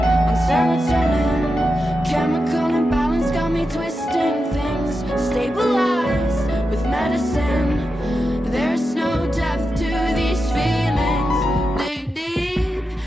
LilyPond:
\new Staff \with { instrumentName = "Grand piano" } { \time 3/4 \key a \major \tempo 4 = 121 << { fis''4 gis''8. fis''16 e''8. d''16 | fis''4 e''4. r8 | cis''8. d''16 e''8 gis''16 fis''16 e''4 | d''4 cis''4 b'4 |
cis''8. d''16 e''8. fis''16 e''8. d''16 | cis''4 b'4 r4 | cis''16 b'16 cis''16 d''16 e''8. fis''16 e''4 | fis''8. gis''16 ais''16 b''16 cis'''16 b''16 ais''4 | } \\ { e,4 <e b b'>4 <fis, a d' a'>4 | e,4 <b e' gis'>4 <b e' gis'>4 | a,,4 <cis' e' a'>4 <cis' e' a'>4 | b,,4 <b d' gis'>4 <b d' gis'>4 |
cis,4 <a e' a'>4 <d, a b fis'>4 | e,4 <gis b e'>4 <gis b e'>4 | a,,4 <a cis' e'>4 <a cis' e'>4 | ais,,4 <fis cis' e'>4 <fis cis' e'>4 | } >> }